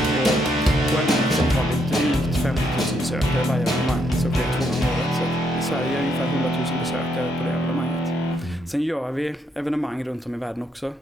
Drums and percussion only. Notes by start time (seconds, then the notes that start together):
0.04 ride
0.25 snare, ride
0.46 ride
0.66 kick, ride
0.88 ride
1.08 snare, ride
1.31 snare
1.40 floor tom
1.50 kick, closed hi-hat
1.71 closed hi-hat
1.92 snare, closed hi-hat
2.14 kick, closed hi-hat
2.35 kick, closed hi-hat
2.57 kick, closed hi-hat
2.78 snare, closed hi-hat
3.00 closed hi-hat
3.21 kick, closed hi-hat
3.44 closed hi-hat
3.66 snare, closed hi-hat
3.89 kick, closed hi-hat
4.12 kick, closed hi-hat
4.35 kick, closed hi-hat
4.60 snare
4.71 snare
4.82 kick, crash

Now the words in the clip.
Och på Elmia-mässan har vi drygt 50 000 besökare varje evenemang som sker två gånger om året. Så att i Sverige är ungefär 100 000 besökare på det evenemanget. Mm. Sen gör vi evenemang runt om i världen också.